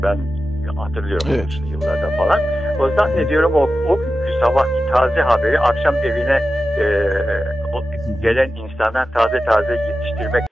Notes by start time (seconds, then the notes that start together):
Already playing: D2 A3 C4 F#4
1.81 D5
2.75 C5
3.35 A4 A#4
3.49 A#4
4.04 C5
5.04 D5
8.11 D2
9.16 D#5
9.43 D5
10.18 F#5
10.23 D#5
10.32 F#5